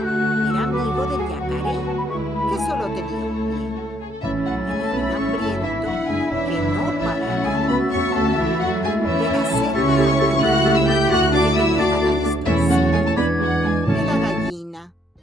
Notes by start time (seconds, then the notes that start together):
Already playing: A3
0.03 D2 F#4 A4 F#6
0.50 E6
0.70 F#3 F#4 A4 B4 D6
0.96 A4
1.19 G#4
1.40 D2 F#3 B3 F#4 B4 F#5
1.64 G#5
1.87 A5
1.98 B5
2.08 D2 G#3 E4 B4 C#6
2.34 B5
2.57 G#5
2.79 C#2 A3 E4 A4 C#5 A5
3.52 E4
3.77 F#4
4.00 G#4
4.12 A4
4.22 A1 A2 E3 A3 C#4 E4 E5 A6
4.46 B1 F#3 F#4 F#5
4.69 C#2 G#3 G#4 G#5
4.81 A3 A4 A5
4.92 B1 B3 C#4 E4 B4 B5
5.16 A1 C#4 C#5 C#6
5.39 F#1 A3 A4 A5
5.62 G#1 E3 B3 D4 E4 E5 B6
5.85 E1 F#3 F#4 F#5
6.07 F#1 G#3 G#4 G#5
6.31 E1 E3 C#4 D4 E4 E5
6.55 F#1 B3
6.78 G#1 C#4
6.99 A1 E3 A3 C#4 E4 E5 A6
7.23 B1 F#3 F#4 F#5
7.45 D2 G#3 G#4 G#5
7.56 A3 A4 A5
7.67 C#2 B3 F#4 B4 B5
7.91 E2 C#4 C#5 C#6
8.14 D2 A3 A4 A5
8.37 C#2 E3 A3 E4 E5
8.60 E2 F#3 F#4 F#5
8.82 D2 G#3 G#4 G#5
9.06 E2 E3 C#4 E4 E5
9.29 D2
9.51 B1 A3 A4 A5
9.74 C#2 A3 C#4 E4 G4 C#5 E5 C#6 A6
9.97 A3 G4 E5 A6
10.19 A3 G4 E5 A6
10.41 C#2 A3 F#4 G4 E5 F#5 F#6 A6
10.65 A3 G4 E5 A6
10.76 E4 E5 E6
10.87 A3 G4 E5 G5 G6 A6
11.10 D2 A3 F#4 D5 F#5 F#6 A6
11.33 A3 D4 F#4 D5 D6 A6
11.55 A3 E4 F#4 D5 E5 E6 A6
11.79 D2 A3 D4 F#4 D5 D6 A6
12.01 A3 F#4 D5 A6
12.23 A3 F#4 D5 A6
12.46 E2 E3 A3 C#4 E4 C#5 E5 A6
12.70 F#3 A3 C#4 F#4 F#5
12.93 G#3 A3 C#4 G#4 G#5
13.05 A3 A4 A5
13.16 E2 G#3 B3 D4 E4 B4 D5 B5 G#6
13.39 F#3 G#3 D4 F#4 F#5
13.63 G#3 D4 G#4 G#5
13.86 A1 A2 A3 C#4 E4 A4 C#5 A5 A6
14.12 A3 C#4
14.37 A3 C#4